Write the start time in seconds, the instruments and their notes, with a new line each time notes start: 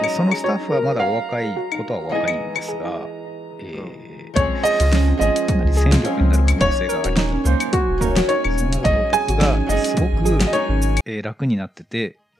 Already playing: nylon-string guitar F#3 G#3 C#4 D#4 G#4, grand piano D#5, synth texture A#5
0.04 claves
0.31 synth pluck G#4, claves
0.44 synth pluck F#4, grand piano C#5
0.60 synth pluck D#4
0.72 grand piano A#4
1.00 synth pluck C#5, grand piano F5
1.44 synth pluck G#4
1.56 synth pluck F#4
1.72 synth pluck D#4, claves
2.09 nylon-string guitar E3 G#3 B3, grand piano D#5, synth pluck D#5
2.14 nylon-string guitar D#4 G#4
2.28 claves
2.56 synth pluck B4, claves
2.68 synth pluck G#4
2.84 synth pluck E4
4.34 sub bass C#2, nylon-string guitar F3 G#3 C4, grand piano C#5, synth texture G#5, kick, closed hi-hat, shaker
4.38 nylon-string guitar C#4 G#4
4.63 synth pluck G#4, grand piano D#5, shaker
4.80 sub bass C#2, synth pluck F4, closed hi-hat, shaker
4.93 synth pluck C#4, snare, closed hi-hat, shaker
5.08 synth pluck C4
5.18 sub bass G#1, nylon-string guitar F3 G#3 C4, grand piano D#5, shaker
5.22 nylon-string guitar C#4 G#4
5.36 closed hi-hat, shaker
5.48 kick, closed hi-hat, shaker
5.65 sub bass C#2
5.77 synth pluck G#4, shaker
5.92 synth pluck F4, snare, closed hi-hat, shaker
6.04 nylon-string guitar F3 G#3 C4 C#4 A#4, synth pluck C#4, closed hi-hat, shaker
6.20 sub bass C#2, synth pluck C4
6.34 shaker
6.48 closed hi-hat, claves, shaker
6.58 sub bass D#1, nylon-string guitar F#3 A#3 C#4 D#4, grand piano C#5, kick, closed hi-hat, shaker
6.64 nylon-string guitar C#5
6.89 synth pluck A#4, shaker
7.04 sub bass D#1, synth pluck F#4, closed hi-hat, shaker
7.17 synth pluck D#4, snare, closed hi-hat, shaker
7.33 synth pluck C#4
7.44 sub bass C#2, nylon-string guitar F#3 A#3 C#4 D#4 C5, shaker
7.60 closed hi-hat, claves, shaker
7.73 grand piano F#4, kick, closed hi-hat, shaker
7.89 sub bass D#1
7.98 nylon-string guitar F#3 A#3 C#4, synth pluck A#4, kick, shaker
8.02 nylon-string guitar D#4 C#5
8.16 synth pluck F#4, snare, closed hi-hat, shaker
8.28 synth pluck D#4, grand piano C#5, closed hi-hat, shaker
8.44 sub bass D#1, synth pluck C#4, claves
8.58 shaker
8.73 closed hi-hat, shaker
8.83 sub bass G#1, nylon-string guitar F#3 G#3 C#4, grand piano D#5, kick, closed hi-hat, shaker
8.87 nylon-string guitar D#4 G#4
9.13 synth pluck G#4, grand piano G#5, shaker
9.28 sub bass G#1, synth pluck F#4, closed hi-hat, shaker
9.41 synth pluck D#4, snare, closed hi-hat, shaker
9.57 synth pluck C#4
9.67 sub bass F#1, nylon-string guitar F#3 G#3 C#4, grand piano D#5, shaker
9.71 nylon-string guitar D#4 G#4
9.84 closed hi-hat, shaker
9.97 kick, closed hi-hat, shaker
10.13 sub bass G#1
10.25 synth pluck G#4, shaker
10.40 synth pluck F#4, snare, closed hi-hat, shaker
10.47 grand piano D#5
10.52 nylon-string guitar F#3 G#3 C#4 D#4 A#4, synth pluck D#4, grand piano C#5, closed hi-hat, shaker
10.69 sub bass G#1, synth pluck C#4
10.82 shaker
10.97 closed hi-hat, claves, shaker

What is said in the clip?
で、そのスタッフはまだお若いことはお若いんですが、えーかなり戦力になる可能性があり、そうなると僕がすごく、えー楽になってて、